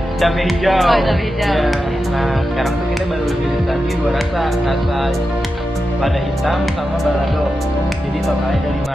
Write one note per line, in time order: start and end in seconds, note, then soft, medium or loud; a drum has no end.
0.00 1.09 F1 medium
0.00 0.03 E3 medium
0.00 0.12 E3 medium
0.00 0.34 F3 medium
0.00 0.50 A3 medium
0.00 0.65 C4 loud
0.00 1.08 E4 medium
0.00 1.08 A4 medium
0.00 1.08 C5 medium
0.18 0.33 E3 medium
0.18 shaker medium
0.34 0.43 F3 medium
0.50 0.64 A3 medium
0.50 finger snap medium
0.50 kick loud
0.65 0.74 C4 loud
0.81 0.90 E3 medium
0.81 shaker medium
0.96 1.05 E3 medium
1.11 6.03 A#1 medium
1.11 1.26 F3 medium
1.11 6.02 D4 medium
1.11 6.03 A#4 medium
1.11 8.86 D5 medium
1.11 kick medium
1.27 1.36 A#3 medium
1.42 1.57 D4 medium
1.42 shaker medium
1.58 1.67 F4 loud
1.73 1.82 F3 medium
1.73 finger snap medium
1.73 kick medium
1.89 1.98 F3 medium
2.04 2.19 F3 medium
2.04 shaker medium
2.20 2.29 A#3 medium
2.35 2.50 D4 medium
2.35 kick medium
2.51 2.60 F4 loud
2.66 2.75 F3 medium
2.66 shaker medium
2.82 2.91 F3 medium
2.97 3.12 F3 medium
2.97 finger snap loud
2.97 kick loud
3.13 3.22 A#3 medium
3.28 3.43 D4 medium
3.28 shaker medium
3.44 3.53 F4 loud
3.59 3.68 F3 medium
3.59 kick loud
3.75 3.83 F3 medium
3.90 4.05 F3 medium
3.90 shaker medium
4.06 4.14 A#3 medium
4.21 4.36 D4 medium
4.21 finger snap loud
4.21 kick medium
4.37 4.45 F4 loud
4.52 4.61 F3 medium
4.52 shaker medium
4.68 4.76 F3 medium
4.83 4.98 F3 medium
4.83 kick loud
4.98 5.07 A#3 medium
5.14 5.29 D4 medium
5.14 shaker medium
5.29 5.44 F4 loud
5.45 5.59 A#4 medium
5.45 finger snap loud
5.45 kick medium
5.60 5.75 D4 loud
5.75 5.84 F3 loud
5.75 shaker medium
5.91 6.00 F5 medium
6.06 8.86 C2 loud
6.06 6.21 E3 medium
6.06 8.86 G3 medium
6.06 8.86 E4 medium
6.06 8.86 C5 medium
6.06 kick loud
6.22 6.31 G3 medium
6.37 6.52 C4 medium
6.37 shaker medium
6.53 6.62 D4 loud
6.68 6.83 C4 medium
6.68 finger snap loud
6.68 kick loud
6.84 6.93 E3 medium
6.99 7.14 E3 medium
6.99 shaker medium
7.15 7.24 G3 medium
7.30 7.45 C4 medium
7.30 kick loud
7.45 7.54 D4 loud
7.61 7.76 C4 medium
7.61 shaker medium
7.77 7.85 E3 medium
7.92 8.07 E3 medium
7.92 finger snap loud
7.92 kick loud
8.08 8.16 G3 medium
8.23 8.38 C4 medium
8.23 shaker medium
8.39 8.47 D4 loud
8.54 8.69 C4 medium
8.54 kick loud
8.69 8.78 E3 medium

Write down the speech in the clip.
cabai hijau. Oh, cabai hijau. Iya. Oh, enak. Nah sekarang tuh kita baru rilis lagi dua rasa, rasa lada hitam sama balado. Jadi totalnya ada lima